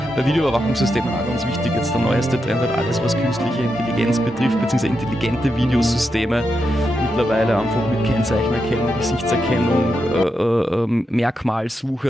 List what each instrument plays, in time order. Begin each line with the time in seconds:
Already playing: double bass section A1, viola section E4, violin section G5
0.06 cello section C#3, violin section E5
0.18 violin section C#5
0.30 violin section A4
0.42 violin section C#5
0.54 double bass section D2, cello section A3, viola section D4, violin section A4 F5
0.66 violin section D5
0.78 cello section G3, violin section F5
0.90 violin section A5
1.02 cello section F3, violin section F5
1.14 cello section G3, violin section D5
1.26 cello section A3, violin section A4
1.37 violin section D5
1.49 double bass section F1, cello section F3, violin section A4
1.61 cello section E3, violin section D5
1.72 cello section D3, violin section F5
1.85 violin section A5
1.97 cello section C3, violin section F5
2.09 violin section D5
2.20 violin section A4
2.33 violin section D5
2.43 double bass section G1, cello section E3, viola section G4, violin section A#4 E5
2.56 violin section E5
2.68 violin section G5
2.80 violin section A#5
2.90 double bass section A1, viola section E4, violin section A4 C#5
3.03 violin section C#5
3.15 cello section C#4, violin section E5
3.26 violin section A5
3.38 double bass section A#1, cello section C4, viola section D4, violin section F4 D5
3.50 cello section A#3, violin section A#4
3.62 cello section A3, violin section D5
3.74 violin section F5
3.86 cello section A#3, violin section D5
3.99 violin section A#4
4.11 violin section F4
4.22 violin section A#4
4.34 double bass section G1, cello section A3, viola section E4, violin section G4 A#4
4.47 violin section A#4
4.58 cello section G3, violin section E5
4.71 violin section G5
4.82 double bass section A1, cello section E3, viola section C#4, violin section G4 A4
4.96 cello section D3, violin section A4
5.08 cello section E3, violin section C#5
5.21 violin section E5
5.33 double bass section D2, cello section D3, viola section D4, violin section F4
5.47 violin section A4
5.59 violin section D5
5.73 violin section F5
5.85 violin section D5
5.98 violin section A4
6.11 violin section F4
6.23 violin section A4
6.36 double bass section D2, cello section D2, viola section F3 F4, violin section A#4 F5
6.61 viola section A3 D4, violin section A4 D5
6.86 viola section F3 F4, violin section F4 F5
6.99 violin section G4
7.10 viola section A3 D4, violin section A4 D5
7.33 double bass section A1, cello section A2, viola section G3 G4, violin section F4 C#5
7.46 violin section E4
7.57 viola section A3 A4, violin section D4 E5
7.80 viola section G3 G4, violin section C#4 C#5
8.05 viola section A3 A4, violin section E5
8.28 cello section D2, double bass section D2, viola section F3 A4, violin section A4 D5
8.51 viola section A3 F4, violin section G4 F5
8.76 viola section F3 A4, violin section F4 D5
8.87 violin section G4
8.99 viola section A3 F4, violin section A4 F5
9.23 double bass section F1, cello section F2, viola section F3 A4, violin section F4 D5
9.35 violin section E4
9.46 viola section A3 F4, violin section D4 F5
9.70 viola section F3 A4, violin section C4 D5
9.93 viola section A3 F4, violin section D4 F5
10.17 double bass section G1, cello section G2, viola section G3 A#4, violin section E4 G5